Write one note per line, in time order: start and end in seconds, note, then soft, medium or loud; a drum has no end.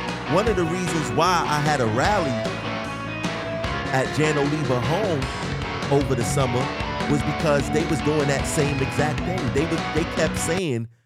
0.07 0.22 B1 loud
0.07 0.13 G#4 medium
0.07 0.12 G#5 medium
0.07 snare loud
0.07 open hi-hat medium
0.26 0.42 B1 medium
0.26 0.43 B2 medium
0.26 0.43 F#3 loud
0.26 0.43 B3 loud
0.26 1.43 F#4 medium
0.26 1.43 F#5 medium
0.46 0.62 B1 medium
0.46 kick loud
0.46 open hi-hat medium
0.66 0.81 B2 loud
0.87 1.16 B1 medium
0.87 1.02 B2 medium
0.87 1.03 F#3 medium
0.87 1.03 B3 loud
0.87 snare loud
0.87 open hi-hat medium
1.26 1.41 B1 loud
1.26 open hi-hat medium
1.45 1.61 B1 medium
1.45 1.61 B2 loud
1.45 1.62 F#3 loud
1.45 1.62 B3 loud
1.65 1.81 B1 loud
1.65 snare loud
1.65 open hi-hat medium
1.86 2.00 G#1 medium
1.86 2.04 D#4 medium
1.86 2.07 D#5 medium
2.04 2.20 A1 loud
2.04 2.21 A2 medium
2.04 2.21 E3 loud
2.04 2.22 A3 loud
2.04 2.43 E4 medium
2.04 2.47 E5 medium
2.04 kick loud
2.04 crash loud
2.25 2.39 A2 loud
2.44 2.74 A1 loud
2.44 2.65 C#4 medium
2.44 2.66 C#5 medium
2.44 snare loud
2.44 open hi-hat medium
2.65 2.81 A2 loud
2.65 2.81 E3 loud
2.65 2.81 A3 loud
2.65 2.85 C#4 medium
2.65 2.85 C#5 medium
2.84 3.00 A1 medium
2.84 3.04 C#4 medium
2.84 3.06 C#5 medium
2.84 open hi-hat medium
3.05 3.19 A1 medium
3.05 3.24 D#4 medium
3.05 3.25 D#5 medium
3.23 3.39 A1 loud
3.23 3.40 A2 medium
3.23 3.40 E3 loud
3.23 3.41 A3 loud
3.23 3.62 E4 medium
3.23 3.63 E5 loud
3.23 snare loud
3.23 open hi-hat medium
3.45 3.59 A1 medium
3.64 3.79 C#2 loud
3.64 3.80 C#3 medium
3.64 3.80 G#3 loud
3.64 3.80 C#4 loud
3.64 4.79 F4 medium
3.64 4.79 F5 loud
3.64 kick loud
3.64 snare medium
3.85 3.99 C#3 medium
3.85 snare medium
4.05 4.33 C#2 loud
4.05 snare medium
4.23 4.39 C#3 loud
4.23 4.39 G#3 loud
4.23 4.40 C#4 loud
4.23 snare medium
4.43 4.58 C#2 medium
4.43 snare loud
4.63 4.78 C#2 medium
4.63 snare medium
4.83 4.98 C#2 loud
4.83 4.98 C#3 medium
4.83 4.99 G#3 loud
4.83 4.99 C#4 loud
4.83 snare loud
5.03 5.17 G#2 loud
5.03 snare loud
5.22 5.36 F#1 medium
5.22 5.41 F#2 medium
5.22 5.41 C#3 medium
5.22 5.41 F#3 medium
5.22 kick loud
5.22 crash loud
5.43 5.56 F#1 loud
5.43 5.60 F#2 medium
5.43 5.60 C#3 medium
5.43 5.82 A4 medium
5.43 snare loud
5.52 kick medium
5.62 5.75 F#1 medium
5.62 5.81 F#2 medium
5.62 5.81 C#3 loud
5.62 5.82 F#3 loud
5.62 kick medium
5.62 ride medium
5.82 5.96 F#1 medium
5.82 6.00 F#2 medium
5.82 6.00 C#3 medium
5.82 6.21 C#5 medium
5.82 snare loud
6.00 6.28 F#1 medium
6.00 6.20 F#2 medium
6.00 6.20 C#3 medium
6.00 kick loud
6.00 ride medium
6.21 6.39 F#2 medium
6.21 6.39 C#3 medium
6.21 6.61 F#5 medium
6.21 snare loud
6.31 kick medium
6.40 6.54 F#1 medium
6.40 6.60 F#2 medium
6.40 6.60 C#3 medium
6.40 6.60 F#3 loud
6.40 kick loud
6.40 ride medium
6.60 6.74 D2 medium
6.60 6.80 D3 medium
6.60 6.80 A3 medium
6.60 6.80 D4 loud
6.60 6.81 A5 medium
6.60 snare loud
6.80 6.94 D2 loud
6.80 7.00 D3 medium
6.80 7.00 A3 medium
6.80 7.00 D4 loud
6.80 7.02 B5 medium
6.80 kick loud
6.80 ride medium
7.00 7.14 D2 loud
7.00 7.19 D3 medium
7.00 7.19 A3 medium
7.00 7.40 F#5 medium
7.00 snare loud
7.10 kick medium
7.19 7.34 D2 medium
7.19 7.39 D3 medium
7.19 7.39 A3 medium
7.19 7.39 D4 loud
7.19 kick loud
7.19 ride medium
7.40 7.53 D2 medium
7.40 7.58 D3 medium
7.40 7.58 A3 medium
7.40 snare loud
7.59 7.87 D2 medium
7.59 7.78 D3 medium
7.59 7.78 A3 medium
7.59 8.00 F#5 loud
7.59 kick loud
7.59 ride medium
7.80 7.98 D3 medium
7.80 7.99 A3 medium
7.80 snare loud
7.89 kick medium
7.99 8.13 D2 loud
7.99 8.19 D3 medium
7.99 8.19 A3 loud
7.99 8.19 D4 loud
7.99 8.20 A5 medium
7.99 kick loud
7.99 ride medium
8.20 8.33 D2 medium
8.20 8.38 D3 medium
8.20 8.38 A3 medium
8.20 8.40 F#5 medium
8.20 snare loud
8.39 8.53 E1 loud
8.39 8.58 E2 medium
8.39 8.58 B2 loud
8.39 8.59 E3 loud
8.39 8.60 E5 medium
8.39 kick loud
8.39 crash loud
8.59 8.73 E1 loud
8.59 8.77 E2 medium
8.59 8.78 B2 medium
8.59 9.00 G#5 loud
8.59 snare loud
8.69 kick medium
8.79 8.92 E1 medium
8.79 8.97 E2 medium
8.79 8.97 B2 medium
8.79 8.98 E3 medium
8.79 kick loud
8.79 ride medium
8.98 9.12 E1 loud
8.98 9.16 E2 medium
8.98 9.17 B2 medium
8.98 snare loud
9.18 9.46 E1 medium
9.18 9.37 E2 medium
9.18 9.37 B2 medium
9.18 kick loud
9.18 ride medium
9.22 9.40 F#5 loud
9.38 9.56 E2 medium
9.38 9.56 B2 medium
9.38 9.59 C#5 medium
9.38 snare loud
9.48 kick medium
9.57 9.71 E1 loud
9.57 9.77 E2 medium
9.57 9.76 B2 loud
9.57 9.77 E3 medium
9.57 9.79 B4 medium
9.57 kick loud
9.57 ride medium
9.77 9.92 B1 medium
9.77 9.95 B2 medium
9.77 9.96 F#3 medium
9.77 9.97 B3 medium
9.77 9.99 F#5 loud
9.77 snare loud
9.97 10.11 B1 loud
9.97 10.15 B2 medium
9.97 10.16 F#3 loud
9.97 10.17 B3 loud
9.97 10.18 C#5 medium
9.97 kick loud
9.97 ride medium
10.16 10.30 B1 medium
10.16 10.35 B2 medium
10.16 10.35 F#3 medium
10.16 snare loud
10.22 10.39 B4 medium
10.27 kick medium
10.36 10.50 B1 medium
10.36 10.55 B2 medium
10.36 10.56 F#3 medium
10.36 10.56 B3 loud
10.36 10.58 F#5 loud
10.36 kick loud
10.36 ride medium